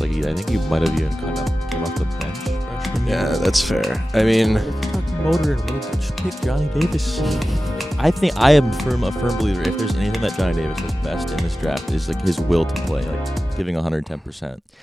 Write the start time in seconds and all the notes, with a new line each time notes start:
Already playing: G#1 G#3 D#4 G4 A#4 C5
0.13 maracas
0.22 D#1, closed hi-hat, low conga
0.37 closed hi-hat, maracas
0.42 closed hi-hat
0.47 F1 F3 C4 F4 G#4 C5 G5, kick, closed hi-hat, crash, maracas
0.62 maracas
0.72 F1
0.86 finger snap, closed hi-hat, high conga, low conga, maracas
0.97 kick, closed hi-hat, maracas
1.11 high conga, maracas
1.22 F1 C4 F4 G#4 C5
1.36 closed hi-hat, maracas
1.47 kick, closed hi-hat, maracas
1.61 maracas
1.72 C4 F4 G#4 C5, finger snap, closed hi-hat, high conga
1.86 closed hi-hat, maracas
1.96 kick, closed hi-hat, low conga, maracas
2.11 maracas
2.21 A#1, finger snap, closed hi-hat, low conga
2.35 closed hi-hat, high conga, maracas
2.41 closed hi-hat
2.46 F1 C4 F4 G#4 C5, kick, closed hi-hat, maracas
2.60 maracas
2.71 F1
2.84 finger snap, closed hi-hat, high conga, low conga, maracas
2.96 kick, closed hi-hat, maracas
3.09 high conga, maracas
3.20 F1 C4 F4 G#4 C5
3.34 closed hi-hat, maracas
3.45 finger snap, kick, closed hi-hat, maracas
3.59 maracas
3.69 closed hi-hat, high conga, low conga
3.84 finger snap, closed hi-hat, maracas
3.95 kick, closed hi-hat, high conga, maracas
4.09 maracas
4.19 A#1, closed hi-hat, low conga
4.33 closed hi-hat, maracas
4.39 closed hi-hat
4.44 C#2 C#3 G#3 D#4 F4 G#4 C5, kick, closed hi-hat, maracas
4.58 maracas
4.69 C#2
4.83 finger snap, closed hi-hat, high conga, low conga, maracas
4.93 kick, closed hi-hat, maracas
5.07 high conga, maracas
5.19 C#2 D#4 F4 G#4 C5
5.33 closed hi-hat, maracas
5.43 kick, closed hi-hat, maracas
5.58 maracas
5.68 D#4 F4 G#4 C5, finger snap, closed hi-hat, high conga
5.82 closed hi-hat, maracas
5.93 kick, closed hi-hat, low conga, maracas
6.08 maracas
6.18 F2, finger snap, closed hi-hat, low conga
6.31 closed hi-hat, high conga, maracas
6.37 closed hi-hat
6.42 G#1 G#3 D#4 G4 A#4 C5, kick, closed hi-hat, maracas
6.57 maracas
6.67 G#1
6.81 finger snap, closed hi-hat, high conga, low conga, maracas
6.92 kick, closed hi-hat, maracas
7.07 high conga, maracas
7.17 G#1 D#4 G4 A#4 C5
7.31 closed hi-hat, maracas
7.42 finger snap, kick, closed hi-hat, maracas
7.55 maracas
7.66 closed hi-hat, high conga, low conga
7.81 finger snap, closed hi-hat, maracas
7.91 kick, closed hi-hat, high conga, maracas
8.06 maracas
8.16 closed hi-hat, low conga
8.30 G#1, closed hi-hat, maracas
8.36 closed hi-hat
8.41 F1 F3 C4 F4 G#4 C5 G5, kick, closed hi-hat, maracas
8.55 maracas
8.66 F1
8.79 finger snap, closed hi-hat, high conga, low conga, maracas
8.90 kick, closed hi-hat, maracas
9.04 high conga, maracas
9.15 F1 C4 F4 G#4 C5
9.29 closed hi-hat, maracas
9.40 kick, closed hi-hat, maracas
9.54 maracas
9.65 C4 F4 G#4 C5, finger snap, closed hi-hat, high conga
9.79 closed hi-hat, maracas
9.90 kick, closed hi-hat, low conga, maracas
10.04 maracas
10.15 A#1, finger snap, closed hi-hat, low conga
10.28 closed hi-hat, high conga, maracas
10.34 closed hi-hat
10.39 F1 A#3 C4 F4 G#4 C5, kick, closed hi-hat, maracas
10.53 maracas
10.64 F1
10.77 finger snap, closed hi-hat, high conga, low conga, maracas
10.89 kick, closed hi-hat, maracas
11.02 high conga, maracas
11.14 F1 C4 F4 G#4 C5
11.28 closed hi-hat, maracas
11.39 finger snap, kick, closed hi-hat, maracas
11.52 maracas
11.63 closed hi-hat, high conga, low conga
11.77 finger snap, closed hi-hat, maracas
11.88 kick, closed hi-hat, maracas
12.02 maracas
12.13 A#1, closed hi-hat, low conga
12.26 closed hi-hat, maracas
12.32 closed hi-hat
12.37 C#2 C#3 G#3 D#4 F4 G#4 C5, kick, closed hi-hat, maracas
12.52 maracas
12.62 C#2
12.76 finger snap, closed hi-hat, high conga, low conga, maracas
12.87 kick, closed hi-hat, maracas
13.01 high conga, maracas
13.12 C#2 D#4 F4 G#4 C5
13.26 closed hi-hat, maracas
13.37 kick, closed hi-hat, maracas
13.51 maracas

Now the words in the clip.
Like he, I think he might have even come off came off the bench freshman year. yeah, that's fair. I mean, But if you're talking motor and will get just pick Johnny Davis. like I think I am firm a firm believer. If there's anything that Johnny Davis does best in this draft is like his will to play, like giving 110 percent.